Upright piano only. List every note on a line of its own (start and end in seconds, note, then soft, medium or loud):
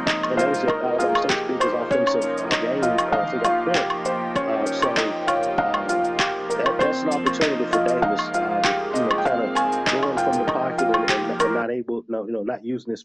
0.07 0.33 D#4 medium
0.38 0.64 F4 medium
0.68 0.94 D#4 medium
0.99 1.25 F4 medium
1.29 1.82 G4 medium
1.91 2.43 C#4 medium
2.52 2.78 D#4 medium
2.83 3.09 F4 medium
3.13 3.39 D#4 loud
3.45 3.70 F4 medium
3.75 4.27 G4 medium
4.36 4.88 C#4 loud
4.97 5.23 D#4 medium
5.27 5.53 F4 medium
5.59 5.84 D#4 medium
5.89 6.15 F4 medium
6.20 6.72 G4 medium
6.81 7.33 C4 loud
7.42 7.68 D#4 medium
7.73 7.99 F4 medium
8.04 8.30 D#4 medium
8.34 8.60 F4 medium
8.65 9.17 G4 medium
9.26 9.78 C4 loud
9.87 10.13 D#4 medium
10.17 10.43 F4 medium
10.47 10.74 D#4 medium
10.78 11.05 F4 medium
11.09 11.61 G4 medium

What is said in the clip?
and that was Alabama State's biggest offensive uh, game uh, to that point. Uh, so uh, that that's an opportunity for Davis. Uh, just you know, kind of throwing from the pocket and, and and not able, no, you know, not using his